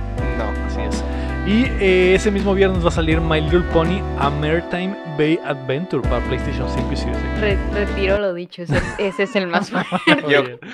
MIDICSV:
0, 0, Header, 1, 8, 480
1, 0, Start_track
1, 0, Tempo, 731707
1, 122, Time_signature, 4, 2, 24, 8
1, 5362, End_track
2, 0, Start_track
2, 0, Title_t, "Violin section"
2, 0, Program_c, 0, 48
2, 0, Note_on_c, 0, 65, 70
2, 0, Note_on_c, 0, 71, 66
2, 0, Note_on_c, 0, 74, 71
2, 0, Note_on_c, 0, 79, 77
2, 94, Note_off_c, 0, 79, 0
2, 105, Note_off_c, 0, 65, 0
2, 105, Note_off_c, 0, 74, 0
2, 119, Note_on_c, 0, 79, 79
2, 122, Note_on_c, 0, 64, 74
2, 122, Note_on_c, 0, 76, 67
2, 2018, Note_off_c, 0, 71, 0
2, 2021, Note_off_c, 0, 79, 0
2, 2023, Note_off_c, 0, 64, 0
2, 2035, Note_on_c, 0, 74, 71
2, 2037, Note_on_c, 0, 81, 87
2, 2039, Note_on_c, 0, 66, 73
2, 3936, Note_off_c, 0, 76, 0
2, 3939, Note_off_c, 0, 74, 0
2, 3940, Note_off_c, 0, 81, 0
2, 3941, Note_off_c, 0, 66, 0
2, 3962, Note_on_c, 0, 76, 67
2, 3962, Note_on_c, 0, 83, 78
2, 3964, Note_on_c, 0, 67, 73
2, 5362, Note_off_c, 0, 67, 0
2, 5362, Note_off_c, 0, 76, 0
2, 5362, Note_off_c, 0, 83, 0
2, 5362, End_track
3, 0, Start_track
3, 0, Title_t, "Synth texture"
3, 0, Program_c, 1, 99
3, 0, Note_on_c, 1, 76, 76
3, 3002, Note_off_c, 1, 76, 0
3, 3966, Note_on_c, 1, 62, 81
3, 5362, Note_off_c, 1, 62, 0
3, 5362, End_track
4, 0, Start_track
4, 0, Title_t, "Muted trumpet"
4, 0, Program_c, 2, 59
4, 127, Note_on_c, 2, 67, 90
4, 461, Note_off_c, 2, 67, 0
4, 850, Note_on_c, 2, 67, 93
4, 1182, Note_off_c, 2, 67, 0
4, 1226, Note_on_c, 2, 64, 93
4, 1535, Note_off_c, 2, 64, 0
4, 2291, Note_on_c, 2, 66, 96
4, 2623, Note_off_c, 2, 66, 0
4, 3961, Note_on_c, 2, 64, 92
4, 4298, Note_off_c, 2, 64, 0
4, 4689, Note_on_c, 2, 64, 100
4, 5022, Note_off_c, 2, 64, 0
4, 5064, Note_on_c, 2, 62, 98
4, 5362, Note_off_c, 2, 62, 0
4, 5362, End_track
5, 0, Start_track
5, 0, Title_t, "Tine electric piano"
5, 0, Program_c, 3, 4
5, 0, Control_c, 3, 64, 127
5, 113, Note_on_c, 3, 59, 92
5, 127, Note_on_c, 3, 62, 81
5, 131, Control_c, 3, 64, 0
5, 141, Note_on_c, 3, 64, 106
5, 228, Control_c, 3, 64, 127
5, 462, Note_off_c, 3, 59, 0
5, 469, Note_off_c, 3, 62, 0
5, 476, Note_off_c, 3, 64, 0
5, 494, Note_on_c, 3, 59, 90
5, 508, Note_on_c, 3, 62, 85
5, 522, Note_on_c, 3, 64, 97
5, 719, Note_off_c, 3, 59, 0
5, 726, Note_off_c, 3, 62, 0
5, 733, Note_off_c, 3, 64, 0
5, 2036, Note_on_c, 3, 60, 99
5, 2049, Note_on_c, 3, 64, 85
5, 2051, Control_c, 3, 64, 0
5, 2063, Note_on_c, 3, 66, 110
5, 2176, Control_c, 3, 64, 127
5, 2383, Note_off_c, 3, 60, 0
5, 2390, Note_off_c, 3, 64, 0
5, 2397, Note_off_c, 3, 66, 0
5, 2415, Note_on_c, 3, 60, 89
5, 2429, Note_on_c, 3, 64, 84
5, 2443, Note_on_c, 3, 66, 109
5, 2639, Note_off_c, 3, 60, 0
5, 2646, Note_off_c, 3, 64, 0
5, 2653, Note_off_c, 3, 66, 0
5, 3955, Note_on_c, 3, 59, 93
5, 3968, Note_on_c, 3, 62, 89
5, 3972, Control_c, 3, 64, 0
5, 3982, Note_on_c, 3, 64, 107
5, 4080, Control_c, 3, 64, 127
5, 4303, Note_off_c, 3, 59, 0
5, 4310, Note_off_c, 3, 62, 0
5, 4316, Note_off_c, 3, 64, 0
5, 4332, Note_on_c, 3, 59, 94
5, 4345, Note_on_c, 3, 62, 87
5, 4358, Note_on_c, 3, 64, 107
5, 4557, Note_off_c, 3, 59, 0
5, 4564, Note_off_c, 3, 62, 0
5, 4571, Note_off_c, 3, 64, 0
5, 5362, End_track
6, 0, Start_track
6, 0, Title_t, "Nylon-string guitar"
6, 0, Program_c, 4, 24
6, 3961, Note_on_c, 4, 57, 99
6, 4085, Note_off_c, 4, 57, 0
6, 4098, Note_on_c, 4, 45, 97
6, 4191, Note_off_c, 4, 45, 0
6, 4198, Note_on_c, 4, 45, 96
6, 4278, Note_off_c, 4, 45, 0
6, 4338, Note_on_c, 4, 55, 70
6, 4431, Note_off_c, 4, 55, 0
6, 4442, Note_on_c, 4, 57, 81
6, 4573, Note_off_c, 4, 57, 0
6, 4579, Note_on_c, 4, 60, 82
6, 4671, Note_off_c, 4, 60, 0
6, 4679, Note_on_c, 4, 57, 100
6, 5150, Note_off_c, 4, 57, 0
6, 5161, Note_on_c, 4, 57, 99
6, 5285, Note_off_c, 4, 57, 0
6, 5295, Note_on_c, 4, 59, 77
6, 5362, Note_off_c, 4, 59, 0
6, 5362, End_track
7, 0, Start_track
7, 0, Title_t, "Detuned saw bass"
7, 0, Program_c, 5, 39
7, 0, Note_on_c, 5, 31, 96
7, 103, Note_off_c, 5, 31, 0
7, 122, Note_on_c, 5, 36, 99
7, 1783, Note_off_c, 5, 36, 0
7, 1801, Note_on_c, 5, 40, 87
7, 2017, Note_off_c, 5, 40, 0
7, 2043, Note_on_c, 5, 38, 100
7, 3002, Note_off_c, 5, 38, 0
7, 3960, Note_on_c, 5, 36, 99
7, 5362, Note_off_c, 5, 36, 0
7, 5362, End_track
8, 0, Start_track
8, 0, Title_t, "Drums"
8, 118, Note_on_c, 9, 51, 92
8, 120, Note_on_c, 9, 36, 109
8, 184, Note_off_c, 9, 51, 0
8, 186, Note_off_c, 9, 36, 0
8, 258, Note_on_c, 9, 51, 38
8, 324, Note_off_c, 9, 51, 0
8, 362, Note_on_c, 9, 51, 67
8, 428, Note_off_c, 9, 51, 0
8, 602, Note_on_c, 9, 51, 80
8, 612, Note_on_c, 9, 38, 115
8, 667, Note_off_c, 9, 51, 0
8, 678, Note_off_c, 9, 38, 0
8, 739, Note_on_c, 9, 51, 42
8, 805, Note_off_c, 9, 51, 0
8, 844, Note_on_c, 9, 51, 60
8, 909, Note_off_c, 9, 51, 0
8, 991, Note_on_c, 9, 38, 53
8, 1057, Note_off_c, 9, 38, 0
8, 1082, Note_on_c, 9, 36, 97
8, 1083, Note_on_c, 9, 51, 83
8, 1147, Note_off_c, 9, 36, 0
8, 1148, Note_off_c, 9, 51, 0
8, 1230, Note_on_c, 9, 38, 48
8, 1296, Note_off_c, 9, 38, 0
8, 1324, Note_on_c, 9, 51, 69
8, 1334, Note_on_c, 9, 38, 53
8, 1389, Note_off_c, 9, 51, 0
8, 1400, Note_off_c, 9, 38, 0
8, 1471, Note_on_c, 9, 38, 53
8, 1536, Note_off_c, 9, 38, 0
8, 1562, Note_on_c, 9, 51, 83
8, 1572, Note_on_c, 9, 38, 112
8, 1627, Note_off_c, 9, 51, 0
8, 1638, Note_off_c, 9, 38, 0
8, 1802, Note_on_c, 9, 36, 90
8, 1802, Note_on_c, 9, 51, 66
8, 1867, Note_off_c, 9, 51, 0
8, 1868, Note_off_c, 9, 36, 0
8, 1940, Note_on_c, 9, 36, 85
8, 2006, Note_off_c, 9, 36, 0
8, 2043, Note_on_c, 9, 36, 112
8, 2045, Note_on_c, 9, 51, 89
8, 2108, Note_off_c, 9, 36, 0
8, 2111, Note_off_c, 9, 51, 0
8, 2283, Note_on_c, 9, 36, 91
8, 2284, Note_on_c, 9, 51, 65
8, 2349, Note_off_c, 9, 36, 0
8, 2349, Note_off_c, 9, 51, 0
8, 2434, Note_on_c, 9, 38, 46
8, 2499, Note_off_c, 9, 38, 0
8, 2524, Note_on_c, 9, 51, 85
8, 2534, Note_on_c, 9, 38, 107
8, 2589, Note_off_c, 9, 51, 0
8, 2600, Note_off_c, 9, 38, 0
8, 2764, Note_on_c, 9, 51, 73
8, 2774, Note_on_c, 9, 38, 98
8, 2829, Note_off_c, 9, 51, 0
8, 2840, Note_off_c, 9, 38, 0
8, 2904, Note_on_c, 9, 51, 39
8, 2970, Note_off_c, 9, 51, 0
8, 3961, Note_on_c, 9, 36, 108
8, 3962, Note_on_c, 9, 51, 86
8, 4027, Note_off_c, 9, 36, 0
8, 4028, Note_off_c, 9, 51, 0
8, 4102, Note_on_c, 9, 51, 42
8, 4167, Note_off_c, 9, 51, 0
8, 4204, Note_on_c, 9, 51, 66
8, 4269, Note_off_c, 9, 51, 0
8, 4442, Note_on_c, 9, 51, 88
8, 4452, Note_on_c, 9, 38, 113
8, 4507, Note_off_c, 9, 51, 0
8, 4518, Note_off_c, 9, 38, 0
8, 4580, Note_on_c, 9, 51, 43
8, 4645, Note_off_c, 9, 51, 0
8, 4682, Note_on_c, 9, 51, 67
8, 4747, Note_off_c, 9, 51, 0
8, 4829, Note_on_c, 9, 38, 55
8, 4895, Note_off_c, 9, 38, 0
8, 4922, Note_on_c, 9, 36, 106
8, 4923, Note_on_c, 9, 51, 78
8, 4987, Note_off_c, 9, 36, 0
8, 4989, Note_off_c, 9, 51, 0
8, 5071, Note_on_c, 9, 38, 47
8, 5137, Note_off_c, 9, 38, 0
8, 5164, Note_on_c, 9, 51, 69
8, 5174, Note_on_c, 9, 38, 57
8, 5229, Note_off_c, 9, 51, 0
8, 5240, Note_off_c, 9, 38, 0
8, 5310, Note_on_c, 9, 38, 52
8, 5362, Note_off_c, 9, 38, 0
8, 5362, End_track
0, 0, End_of_file